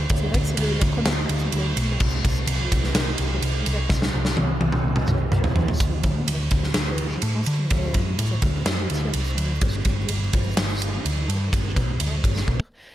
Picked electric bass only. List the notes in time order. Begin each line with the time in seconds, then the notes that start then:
0.10 D2
0.34 D2
0.58 D2
0.82 D2
1.05 D2
1.29 D2
1.53 D2
1.76 B1
2.00 C2
2.25 C2
2.47 C2
2.72 C2
2.94 C2
3.19 C2
3.42 C2
3.67 C2
3.90 C2
4.14 C2
4.38 C2
4.61 C2
4.84 C2
5.07 C2
5.32 C2
5.55 E2
5.80 D2
6.04 D2
6.27 D2
6.51 D2
6.75 D2
7.23 A2
7.47 D3
7.71 D2
7.95 F#2
8.19 A2
8.42 D2
8.66 F#2
8.90 D2
9.14 C2
9.37 D2
9.62 G1
9.85 G1
10.09 G1
10.33 G1
10.58 G1
11.05 D2
11.28 G2
11.52 G1
11.76 B1
12.00 D2
12.24 G1
12.48 B1